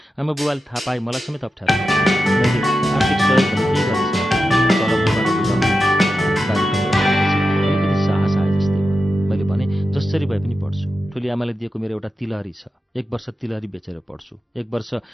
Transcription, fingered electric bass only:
1.70 1.77 G1 medium
1.89 2.05 D2 medium
2.26 2.34 G2 medium
2.36 2.52 B1 medium
2.83 3.03 D2 medium
3.01 3.09 G1 medium
3.19 3.53 G1 medium
3.57 3.65 E2 medium
3.67 3.83 G1 medium
3.85 4.01 G1 medium
4.13 4.21 F#1 medium
4.32 4.40 E1 medium
4.50 4.66 B1 medium
4.87 4.96 E2 medium
4.97 5.13 A1 medium
5.43 5.65 B1 medium
5.63 5.71 G1 medium
5.80 6.14 G1 medium
6.17 6.26 E2 medium
6.26 6.44 G1 medium
6.46 6.63 G1 medium
6.72 6.82 G1 medium
6.93 11.02 G1 medium

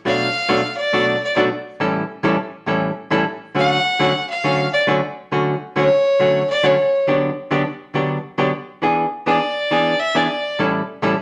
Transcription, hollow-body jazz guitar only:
0.05 0.27 B2 medium
0.05 0.27 F#3 medium
0.05 0.28 A3 medium
0.05 0.28 D4 medium
0.05 0.28 F#4 medium
0.48 0.61 B2 medium
0.48 0.61 F#3 medium
0.48 0.61 A3 medium
0.48 0.61 D4 medium
0.48 0.61 F#4 medium
0.93 1.15 B2 medium
0.93 1.15 F#3 medium
0.93 1.15 A3 medium
0.93 1.16 D4 medium
0.93 1.16 F#4 medium
1.36 1.48 B2 medium
1.36 1.48 F#3 medium
1.36 1.49 A3 medium
1.36 1.49 D4 medium
1.36 1.49 F#4 medium
1.80 2.03 A2 medium
1.80 2.03 E3 medium
1.80 2.03 G3 medium
1.80 2.03 C#4 medium
1.80 2.03 E4 medium
1.80 2.03 A4 medium
2.23 2.36 A2 medium
2.23 2.36 E3 medium
2.23 2.36 G3 medium
2.23 2.36 C#4 medium
2.23 2.36 E4 medium
2.23 2.36 A4 medium
2.66 2.90 A2 medium
2.66 2.90 E3 medium
2.66 2.90 G3 medium
2.66 2.91 C#4 medium
2.66 2.90 E4 medium
2.66 2.91 A4 medium
3.10 3.23 A2 medium
3.10 3.23 E3 medium
3.10 3.24 G3 medium
3.10 3.24 C#4 medium
3.10 3.24 E4 medium
3.10 3.24 A4 loud
3.55 3.78 D3 medium
3.55 3.78 F#3 medium
3.55 3.78 A3 medium
3.55 3.78 C#4 medium
3.55 3.78 F#4 medium
3.99 4.12 D3 medium
3.99 4.12 F#3 medium
3.99 4.12 A3 medium
3.99 4.12 C#4 medium
3.99 4.12 F#4 medium
4.44 4.66 D3 medium
4.44 4.66 F#3 medium
4.44 4.67 A3 medium
4.44 4.67 C#4 medium
4.44 4.67 F#4 medium
4.87 4.99 D3 medium
4.87 4.99 F#3 medium
4.87 5.00 A3 medium
4.87 5.00 C#4 medium
4.87 5.00 F#4 medium
5.32 5.54 D3 medium
5.32 5.54 F#3 medium
5.32 5.54 A3 medium
5.32 5.54 C#4 medium
5.32 5.55 F#4 medium
5.76 5.88 D3 medium
5.76 5.88 F#3 medium
5.76 5.88 A3 medium
5.76 5.88 C#4 medium
5.76 5.88 F#4 medium
6.20 6.42 D3 medium
6.20 6.42 F#3 medium
6.20 6.42 A3 medium
6.20 6.42 C#4 medium
6.20 6.42 F#4 medium
6.63 6.75 D3 medium
6.63 6.75 F#3 medium
6.63 6.75 A3 medium
6.63 6.76 C#4 medium
6.63 6.76 F#4 medium
7.07 7.30 D3 medium
7.07 7.30 F#3 medium
7.07 7.30 B3 medium
7.07 7.30 D4 medium
7.07 7.30 G4 medium
7.51 7.63 D3 medium
7.51 7.63 F#3 medium
7.51 7.63 B3 medium
7.51 7.63 D4 medium
7.51 7.63 G4 medium
7.94 8.17 D3 medium
7.94 8.17 F#3 medium
7.94 8.17 B3 medium
7.94 8.18 D4 medium
7.94 8.18 G4 medium
8.38 8.50 D3 medium
8.38 8.50 F#3 medium
8.38 8.50 B3 medium
8.38 8.51 D4 medium
8.38 8.51 G4 medium
8.82 9.05 E3 medium
8.82 9.05 B3 medium
8.82 9.05 D4 medium
8.82 9.05 G#4 medium
9.26 9.38 E3 medium
9.26 9.39 B3 medium
9.26 9.39 D4 medium
9.26 9.39 G#4 medium
9.71 9.93 E3 medium
9.71 9.93 B3 medium
9.71 9.94 D4 medium
9.71 9.94 G#4 medium
10.15 10.26 E3 medium
10.15 10.27 B3 medium
10.15 10.27 D4 medium
10.15 10.27 G#4 medium
10.59 10.81 A2 medium
10.59 10.81 E3 medium
10.59 10.81 G3 medium
10.59 10.81 C#4 medium
10.59 10.82 E4 medium
10.59 10.82 A4 medium
11.02 11.14 A2 medium
11.02 11.14 E3 medium
11.02 11.14 G3 medium
11.02 11.15 C#4 medium
11.02 11.15 E4 medium
11.02 11.15 A4 medium

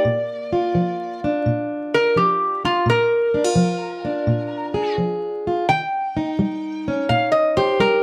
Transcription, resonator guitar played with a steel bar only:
0.00 1.20 D5 medium
1.94 2.17 A#4 medium
2.17 2.62 G4 medium
2.65 2.87 F4 medium
2.90 4.95 A#4 loud
5.69 7.05 G5 loud
7.09 7.31 F5 medium
7.32 7.54 D#5 medium
7.57 7.79 C5 medium
7.80 8.02 A#4 medium

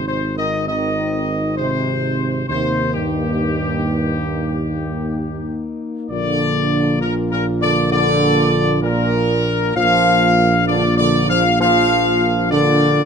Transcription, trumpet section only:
0.07 0.35 C5 medium
0.37 0.66 D#5 medium
0.68 1.54 D#5 medium
1.57 2.44 C5 medium
2.48 2.91 C5 medium
2.94 5.61 G4 medium
6.10 6.97 D5 loud
7.01 7.15 A#4 medium
7.31 7.45 A#4 loud
7.62 7.89 D5 loud
7.91 8.78 D5 loud
8.82 9.76 A#4 loud
9.76 10.64 F5 loud
10.67 10.97 D5 loud
10.98 11.26 D5 loud
11.30 11.58 F5 loud
11.60 12.47 F5 loud
12.51 13.05 D5 loud

